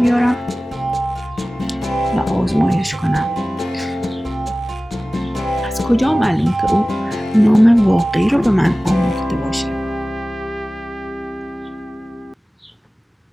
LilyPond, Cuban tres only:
\new Staff \with { instrumentName = "Cuban tres" } { \time 4/4 \key c \major \tempo 4 = 136 f'8 a'4 c'4 f'4 c''8 | c'8 e'4 g'4 c'4 f'8~ | f'8 a'4 c'4 f'4 c''8 | c'8 e'4 g'4 c'4 f'8~ |
f'8 a'4 c'4 f'4 c''8 | <c' g' c''>1~ | <c' g' c''>1 | }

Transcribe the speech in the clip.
بیارم و آزمایش کنم. از کجا معلوم که او نام واقعی رو به من آموخته باشه؟